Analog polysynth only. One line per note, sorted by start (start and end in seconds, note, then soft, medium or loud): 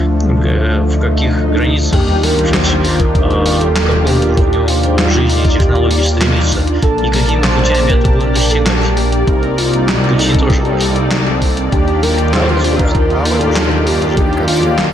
0.00 1.89 D4 medium
0.00 1.89 F4 medium
0.00 1.89 A4 medium
1.93 2.81 D4 medium
1.93 2.81 D#4 medium
1.93 2.81 G4 medium
2.84 3.73 D4 medium
2.84 3.73 D#4 medium
2.84 3.73 F4 loud
3.76 4.34 D4 medium
3.76 4.34 D#4 medium
3.76 4.34 F4 medium
4.38 5.26 D4 medium
4.38 5.26 D#4 medium
4.38 5.26 G4 loud
5.29 6.18 D#4 medium
5.29 6.18 F4 loud
5.29 6.18 D5 medium
6.21 6.79 D4 medium
6.21 6.79 D#4 medium
6.21 6.79 F4 loud
6.83 7.71 A#3 medium
6.83 7.71 D4 medium
6.83 7.71 A5 medium
7.74 8.63 A#3 loud
7.74 8.63 D4 medium
7.74 8.63 G4 loud
8.66 9.24 A#3 medium
8.66 9.24 D4 medium
8.66 9.24 G4 medium
9.28 10.16 C4 medium
9.28 10.16 D#4 medium
9.28 10.16 A#4 loud
10.19 11.07 C4 medium
10.19 11.07 D#4 medium
10.19 11.07 A4 loud
11.11 11.69 C4 medium
11.11 11.69 D#4 medium
11.11 11.69 A4 medium
11.72 12.61 D4 medium
11.72 12.61 D#4 medium
11.72 12.61 G4 loud
12.64 13.52 D4 medium
12.64 13.52 D#4 medium
12.64 13.52 F4 loud
13.56 14.14 D4 medium
13.56 14.14 D#4 medium
13.56 14.14 F4 medium
14.17 14.93 D4 medium
14.17 14.93 D#4 medium
14.17 14.93 G4 loud